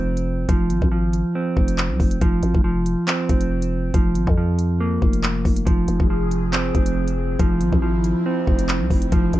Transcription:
0.00 0.46 F1 loud
0.00 0.48 F3 medium
0.00 0.48 C4 medium
0.17 closed hi-hat medium
0.49 0.72 F1 loud
0.49 0.90 F3 medium
0.49 kick loud
0.49 closed hi-hat medium
0.70 0.81 G#1 loud
0.70 closed hi-hat medium
0.82 1.23 G#1 loud
0.82 kick loud
0.92 2.20 F3 medium
1.13 closed hi-hat medium
1.35 2.22 C4 medium
1.57 1.91 F1 loud
1.57 kick medium
1.68 closed hi-hat medium
1.78 clap loud
1.78 closed hi-hat medium
1.90 1.99 C2 loud
2.00 2.21 F1 loud
2.00 kick medium
2.00 open hi-hat medium
2.11 closed hi-hat medium
2.21 2.42 F1 loud
2.21 2.63 F3 loud
2.21 kick loud
2.21 closed hi-hat medium
2.43 2.54 G#1 loud
2.43 closed hi-hat medium
2.55 2.96 F1 loud
2.55 kick loud
2.64 3.93 F3 medium
2.86 closed hi-hat medium
3.07 3.94 C4 medium
3.07 clap loud
3.07 closed hi-hat medium
3.29 3.92 F1 loud
3.29 kick medium
3.29 closed hi-hat medium
3.41 closed hi-hat medium
3.62 closed hi-hat medium
3.94 4.17 F1 loud
3.94 4.36 F3 medium
3.94 kick loud
3.94 closed hi-hat medium
4.15 4.27 G#1 medium
4.15 closed hi-hat medium
4.27 4.99 F2 loud
4.27 kick loud
4.37 5.65 F3 medium
4.59 closed hi-hat medium
4.80 5.67 A#3 medium
5.02 5.43 F1 loud
5.02 kick medium
5.13 closed hi-hat medium
5.24 clap loud
5.24 closed hi-hat medium
5.45 5.66 F1 loud
5.45 kick medium
5.45 open hi-hat medium
5.56 closed hi-hat medium
5.66 5.87 F1 loud
5.66 6.09 F3 medium
5.66 9.40 F3 medium
5.66 9.40 C4 medium
5.66 7.38 G#4 medium
5.66 kick loud
5.66 closed hi-hat medium
5.88 5.99 F1 loud
5.88 closed hi-hat medium
6.00 6.72 F1 loud
6.00 kick loud
6.10 7.38 F3 medium
6.31 closed hi-hat medium
6.52 7.39 C4 medium
6.52 clap loud
6.52 closed hi-hat medium
6.75 7.37 F1 loud
6.75 kick medium
6.75 closed hi-hat medium
6.86 closed hi-hat medium
7.08 closed hi-hat medium
7.39 7.62 F1 loud
7.39 7.81 F3 medium
7.39 9.10 E4 medium
7.39 kick loud
7.39 closed hi-hat medium
7.61 7.72 G#1 loud
7.61 closed hi-hat medium
7.73 8.14 G#1 loud
7.73 kick loud
7.82 9.11 F3 medium
8.04 closed hi-hat medium
8.26 9.12 C4 medium
8.47 8.82 F1 loud
8.47 kick medium
8.59 closed hi-hat medium
8.69 clap loud
8.69 closed hi-hat medium
8.80 8.90 C2 loud
8.90 9.11 F1 loud
8.90 kick medium
8.90 open hi-hat soft
9.02 closed hi-hat medium
9.12 9.33 F1 loud
9.12 9.40 F3 loud
9.12 9.40 G#4 medium
9.12 kick loud
9.12 closed hi-hat medium
9.33 9.40 G#1 loud
9.33 closed hi-hat medium

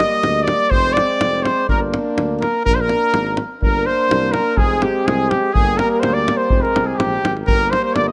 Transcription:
0.00 0.74 G3 medium
0.00 0.74 A#3 medium
0.00 0.45 D#5 loud
0.00 0.48 D#5 medium
0.00 davul high medium
0.23 0.51 D2 loud
0.23 davul high medium
0.43 0.72 D5 medium
0.48 davul high medium
0.70 0.99 F1 loud
0.70 1.69 G#3 medium
0.70 1.67 C4 medium
0.70 0.94 C5 loud
0.70 0.95 C5 loud
0.70 davul low medium
0.93 1.44 D5 loud
0.93 1.48 D5 medium
0.97 davul high medium
1.20 1.47 F1 medium
1.20 davul high medium
1.43 1.68 C5 medium
1.43 1.69 C5 medium
1.43 davul high medium
1.68 1.95 G1 medium
1.68 2.62 A#3 medium
1.68 2.48 D4 medium
1.68 1.80 A#4 medium
1.68 davul low medium
1.94 davul high medium
2.17 2.43 D2 medium
2.17 davul high medium
2.41 2.63 A#4 medium
2.41 2.64 A#4 medium
2.41 davul high medium
2.65 2.92 A#1 loud
2.65 3.41 A#3 medium
2.65 3.41 D4 medium
2.65 2.76 A#4 loud
2.65 davul low medium
2.74 2.82 C5 medium
2.74 davul high soft
2.81 3.38 A#4 loud
2.89 davul high medium
3.14 3.40 G#1 medium
3.14 davul high medium
3.27 davul high soft
3.37 davul high medium
3.60 3.88 G1 medium
3.60 4.61 A#3 medium
3.60 4.58 D4 medium
3.60 3.88 A#4 loud
3.60 3.88 A#4 medium
3.60 davul low medium
3.86 4.33 C5 medium
3.86 4.37 C5 medium
4.09 4.36 C2 loud
4.09 davul high medium
4.32 4.59 A#4 medium
4.32 4.62 A#4 medium
4.32 davul high medium
4.57 4.84 F1 medium
4.57 5.57 G#3 medium
4.57 5.53 C4 medium
4.57 4.84 G#4 medium
4.57 4.85 G#4 medium
4.57 davul low medium
4.82 5.07 G4 medium
4.82 5.09 G4 medium
4.82 davul high medium
5.06 5.32 C2 loud
5.06 5.31 G#4 medium
5.06 davul high medium
5.29 5.54 G4 medium
5.29 5.55 G4 medium
5.29 davul high medium
5.52 5.81 G1 loud
5.52 6.52 G3 medium
5.52 6.52 A#3 medium
5.52 5.78 G#4 loud
5.52 5.79 G#4 loud
5.52 davul low medium
5.77 5.87 A#4 medium
5.77 5.91 A#4 medium
5.77 davul high medium
5.88 6.01 A#4 medium
6.00 6.29 D2 medium
6.00 6.14 C5 medium
6.00 6.15 C5 medium
6.00 davul high medium
6.12 6.39 D5 medium
6.12 6.38 D5 medium
6.28 davul high medium
6.37 6.63 C5 medium
6.37 6.62 C5 medium
6.50 6.64 F1 loud
6.50 7.28 G#3 medium
6.50 7.28 C4 medium
6.50 davul low medium
6.61 6.86 A#4 medium
6.61 6.88 A#4 medium
6.65 davul high soft
6.74 6.96 C2 medium
6.74 davul high medium
6.85 6.96 G#4 medium
6.85 7.00 G#4 medium
6.94 7.20 A#1 loud
6.94 7.33 G4 medium
6.94 7.35 G4 loud
7.00 davul high medium
7.22 7.44 G#1 medium
7.22 davul high medium
7.37 davul high soft
7.46 7.73 G1 loud
7.46 8.12 G3 medium
7.46 8.12 A#3 medium
7.46 7.71 A#4 loud
7.46 7.72 A#4 loud
7.46 davul low medium
7.70 7.82 C5 medium
7.70 7.84 C5 loud
7.70 davul high medium
7.82 7.96 C5 medium
7.82 7.97 C5 medium
7.94 8.12 G1 medium
7.94 8.07 D5 loud
7.94 8.08 D5 loud
7.94 davul high medium
8.07 8.12 D#5 medium

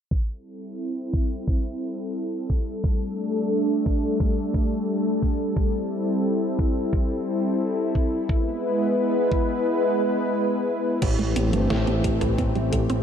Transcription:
0.11 8.25 G3 medium
0.11 2.81 C4 medium
0.11 2.81 E4 medium
0.11 8.25 A4 medium
0.11 kick loud
1.13 kick medium
1.48 kick loud
2.50 kick medium
2.84 5.54 A3 medium
2.84 5.54 D4 medium
2.84 kick loud
3.86 kick medium
4.20 kick loud
4.54 kick loud
5.22 kick medium
5.56 8.26 C4 medium
5.56 10.98 E4 medium
5.56 kick loud
6.59 kick loud
6.93 kick loud
7.95 kick medium
8.29 10.99 G#3 medium
8.29 10.99 B3 medium
8.29 10.99 B4 medium
8.29 kick loud
9.32 kick loud
11.02 11.17 A1 loud
11.02 13.02 E3 medium
11.02 11.09 G3 medium
11.02 13.02 A3 medium
11.02 13.02 C4 medium
11.02 13.02 G4 medium
11.02 kick loud
11.02 closed hi-hat medium
11.02 crash medium
11.19 11.34 A1 medium
11.19 11.31 A3 medium
11.19 closed hi-hat soft
11.36 11.51 A1 medium
11.36 11.49 C4 medium
11.36 closed hi-hat medium
11.53 11.68 G1 medium
11.53 11.61 G3 medium
11.53 closed hi-hat medium
11.70 11.85 A1 loud
11.70 11.83 A3 loud
11.70 snare loud
11.70 closed hi-hat soft
11.87 12.03 A1 medium
11.87 12.00 C4 medium
11.87 closed hi-hat soft
12.04 12.20 A1 medium
12.04 12.12 G3 medium
12.04 kick loud
12.04 closed hi-hat medium
12.21 12.37 A1 medium
12.21 12.34 A3 medium
12.21 closed hi-hat medium
12.21 mid tom medium
12.38 12.54 A1 loud
12.38 12.55 C4 medium
12.38 kick loud
12.38 closed hi-hat medium
12.55 12.71 A1 medium
12.55 12.68 G3 medium
12.55 closed hi-hat soft
12.73 12.88 A1 medium
12.73 12.85 A3 medium
12.73 kick medium
12.73 closed hi-hat medium
12.90 13.02 A1 medium
12.90 13.02 C4 loud
12.90 closed hi-hat medium

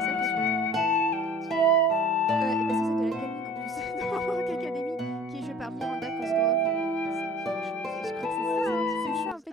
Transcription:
0.00 0.71 E3 medium
0.00 0.37 G3 soft
0.00 0.21 A3 soft
0.00 0.74 F#5 medium
0.37 0.75 A3 soft
0.74 2.25 E3 medium
0.74 1.47 F#5 loud
0.74 1.14 A5 medium
1.12 1.74 G3 soft
1.12 1.52 G5 medium
1.51 2.13 E4 soft
1.51 2.25 E5 medium
1.51 1.88 B5 medium
1.89 2.29 G3 soft
1.89 2.79 A5 medium
2.28 3.08 A2 medium
2.28 2.67 D5 medium
2.69 3.07 A3 soft
2.69 3.07 E4 soft
2.69 3.09 C5 medium
3.11 4.93 B2 soft
3.11 3.97 C5 medium
3.11 5.37 F#5 medium
3.56 4.30 B3 soft
4.01 4.79 F#3 soft
4.01 4.93 B4 medium
4.51 4.98 B3 soft
4.99 5.81 B2 soft
4.99 5.80 F#5 medium
5.42 5.79 F#3 soft
5.42 5.79 D#4 soft
5.81 8.20 E3 soft
5.81 6.01 G5 medium
5.81 8.26 G5 medium
6.02 6.22 F#5 medium
6.22 6.90 G3 soft
6.22 7.41 E5 medium
6.65 7.30 E4 soft
7.05 7.68 G3 soft
7.46 7.85 F#3 soft
7.46 7.83 D5 medium
7.84 8.24 G3 soft
7.84 8.04 C5 medium
8.04 8.24 A4 medium
8.23 9.31 E3 soft
8.23 9.31 B4 medium
8.23 8.68 A5 medium
8.66 9.29 A3 soft
8.66 9.08 B5 medium
9.05 9.31 D#4 soft
9.05 9.31 A5 medium

